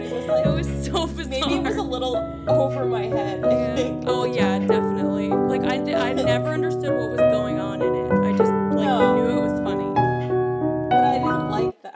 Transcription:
Already playing: E2 B3 E4 C#5 D#5 E5
0.11 B4
0.29 D#5
0.44 C#2 C#5
1.46 C#4 E4
2.14 E5
2.47 B2 D#5
2.82 F#4
3.12 D#4 C#5
3.43 B3 D#5
3.76 D#4
4.07 F#4 B4
4.38 G2 B4
4.69 G4 A4
5.01 D4
5.31 B3 G4
5.63 D4
5.93 G4 E5
6.24 B2 D#5
6.56 F#4
6.88 D#4 C#5
7.18 B3 D#5
7.50 D#4
7.81 F#4 B4
8.10 G2 B4
8.40 G4 A4
8.70 D4
9.00 B3 B4
9.33 D4
9.66 G4
9.96 B2 G#5
10.30 F#4
10.61 D#4
10.91 B3 F#5
11.23 D#4 B5 D#6
11.29 F#6
11.57 F#4

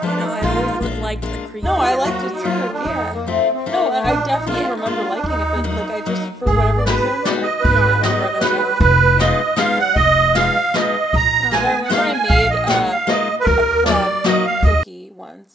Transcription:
0.02 F3 G#3 B3 D4 F4
0.22 D#4
0.41 A#1 G#3 A#3 D#4 F4
0.81 A#1 G#3 A#3 D4 F4
1.22 G#3 A#3 D4 F4
1.63 D#2 D#4
1.81 F4
2.02 F#3 A#3 F4 F#4
2.06 D#4
2.32 D#4
2.42 F#3 A#3 D#4 F4
2.72 D4
2.83 F2 D#4
3.12 A#3
3.26 A3 C4 D#4 F4
3.53 C4
3.66 A3 A#3 C4 D#4 F4
3.88 A3
4.04 A#1 D4
4.29 D#4
4.47 G#3 A#3 D4 F4
4.76 D#4
4.86 G#3 A#3 D4 F4
5.13 D4
5.24 D#2 D#4
5.64 F#3 A#3 D#4 F#4
6.06 F#3 A#3 D#4 F#4
6.46 G#1 G#4, kick, closed hi-hat
6.77 D5
6.85 G#3 B3 D#4 F#4 B4, snare, closed hi-hat
7.23 G#3 B3 D#4 F#4 D5, snare, closed hi-hat
7.43 D#5
7.61 B4, kick
7.65 G#1, closed hi-hat
8.02 G#3 B3 D#4 F#4 D#5, snare, closed hi-hat
8.40 G#3 B3 D#4 F#4 B4, snare, closed hi-hat
8.80 F1 B4, kick, closed hi-hat
9.19 G#3 B3 D#4 F4 D#5, snare, closed hi-hat
9.56 G#3 B3 D#4 F4 F5, snare, closed hi-hat
9.79 F#5
9.95 F1 D#5, kick, closed hi-hat
10.35 G#3 B3 D#4 F4 F5, snare, closed hi-hat
10.74 G#3 B3 D#4 F4 D#5, snare, closed hi-hat
11.13 A#1 A#5, kick, closed hi-hat
11.51 G#3 A#3 D#4 F4 G#5, snare, closed hi-hat
11.84 F#5
11.89 G#3 A#3 D#4 F4 F5, snare, closed hi-hat
12.12 G#5
12.28 A#1 F5, kick, closed hi-hat
12.50 D#5
12.67 G#3 A#3 D#4 F4 F#5, snare, closed hi-hat
12.91 F5
13.07 G#3 A#3 D#4 F4 D#5, snare, closed hi-hat
13.40 A#4 B4
13.46 D#2, kick, closed hi-hat
13.86 F#3 A#3 D#4 F#4 D5, snare, closed hi-hat
14.24 F#3 A#3 D#4 F#4 D#5, snare, closed hi-hat
14.45 F5
14.63 D#2 D#5, kick, closed hi-hat

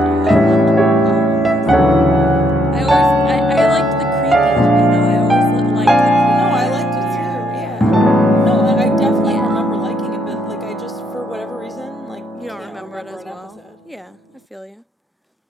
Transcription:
Already playing: E2 E3 G3 D4
0.27 A2 D#5 E5
0.32 E3 G3 C#4
0.77 E4 G4 C#5
1.45 E5
1.67 D2 C#3 F#5
1.73 F#3 A4 C#5
1.78 E3
2.88 C#5 F#5 A5
3.57 C#5 E5
3.61 A4
4.32 G#4 D5 F5
4.56 A#2 F3 G#3 D4
5.30 G5
5.85 F3 C4 D5 G#5
5.89 F5
7.81 A2
7.87 E3
7.92 F#3 A5
7.96 G#3
8.01 B3
8.06 C#4
8.92 E4
9.00 G#4
9.08 B4
9.17 E5
9.27 G#5
9.37 B5
9.49 E6

